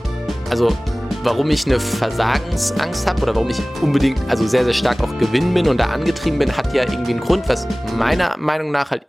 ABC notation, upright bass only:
X:1
M:4/4
L:1/8
Q:"Swing" 1/4=146
K:Cmix
V:1 name="Upright bass" clef=bass
B,,, C,, E,, D,, G,,,2 _G,,,2 | G,,, A,,, B,,, A,,, G,,,2 =B,,,2 | C,, D,, C,, D,, E,,2 _D,,2 | D,, C,, A,,, D,, C,,2 =B,,,2 |
C,, D,, E,, D,, C,,2 E,,,2 |]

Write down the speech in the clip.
Also, warum ich eine Versagensangst habe oder warum ich unbedingt, also sehr, sehr stark auch gewinnen bin und da angetrieben bin, hat ja irgendwie einen Grund, was meiner Meinung nach halt